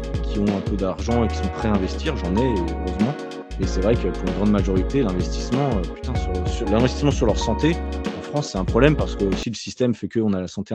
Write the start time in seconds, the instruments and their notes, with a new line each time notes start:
Already playing: analog synth bass G#1, tonewheel organ A#2 A#3 C#4 G#4, string section A#3 G#4 C#5
0.04 closed hi-hat
0.12 tonewheel organ A#2 A#3 C#4 G#4, kick, closed hi-hat
0.35 closed hi-hat
0.47 snare, closed hi-hat
0.66 kick, closed hi-hat
0.79 closed hi-hat
0.98 analog synth bass D2, closed hi-hat
1.08 analog synth bass D#2, tonewheel organ D#3 A#3 C#4 F#4, horn section F#3 F#4, string section C#4 F#4 D#5, clean electric guitar F#5, closed hi-hat
1.30 closed hi-hat
1.43 closed hi-hat
1.60 analog synth bass C#2, clean electric guitar G#5, closed hi-hat
1.74 horn section G#3 G#4, snare, closed hi-hat
1.93 closed hi-hat
2.03 horn section A#3 A#4, closed hi-hat
2.23 tonewheel organ D#3 A#3 C#4 F#4, closed hi-hat
2.37 clean electric guitar A#5, closed hi-hat
2.56 horn section D#3 D#4, closed hi-hat
2.65 tonewheel organ D#3 A#3 C#4 F#4, clean electric guitar F#5, closed hi-hat
2.87 horn section F#3 F#4, closed hi-hat
2.99 horn section F#3 F#4, snare, closed hi-hat
3.19 closed hi-hat
3.31 closed hi-hat
3.50 analog synth bass A1, closed hi-hat
3.62 analog synth bass A#1, tonewheel organ A#2 A#3 C#4 G#4, horn section F3 F4, string section A#3 G#4 C#5, kick, closed hi-hat
3.82 closed hi-hat
3.94 kick, closed hi-hat
4.13 analog synth bass G#1, closed hi-hat
4.26 horn section F#3 F#4, snare, closed hi-hat
4.46 closed hi-hat
4.58 horn section G#3 G#4, kick, snare, closed hi-hat
4.74 tonewheel organ A#2 A#3 C#4 G#4, kick, closed hi-hat
4.90 closed hi-hat
5.08 horn section D#3 D#4, closed hi-hat
5.18 tonewheel organ A#2 A#3 C#4 G#4, kick, closed hi-hat
5.38 horn section F3 F4, closed hi-hat
5.52 horn section G#3 G#4, snare, closed hi-hat
5.72 kick, closed hi-hat
5.84 closed hi-hat
6.03 analog synth bass D2, closed hi-hat
6.13 analog synth bass D#2, tonewheel organ D#3 A#3 C#4 F#4, string section C#4 F#4 D#5, clean electric guitar F#5, kick, closed hi-hat
6.35 closed hi-hat
6.46 kick, closed hi-hat
6.66 analog synth bass C#2, clean electric guitar G#5, closed hi-hat
6.79 snare, closed hi-hat
6.98 closed hi-hat
7.11 kick, closed hi-hat
7.28 tonewheel organ D#3 A#3 C#4 F#4, kick, closed hi-hat
7.41 clean electric guitar A#5, closed hi-hat
7.61 closed hi-hat
7.70 tonewheel organ D#3 A#3 C#4 F#4, clean electric guitar F#5, closed hi-hat
7.93 closed hi-hat
8.05 snare, closed hi-hat
8.24 closed hi-hat
8.36 closed hi-hat
8.56 analog synth bass A1, closed hi-hat
8.67 analog synth bass A#1, tonewheel organ A#2 A#3 C#4 G#4, string section A#3 G#4 C#5, kick, closed hi-hat
8.87 closed hi-hat
8.99 kick, closed hi-hat
9.19 analog synth bass G#1, closed hi-hat
9.32 snare, closed hi-hat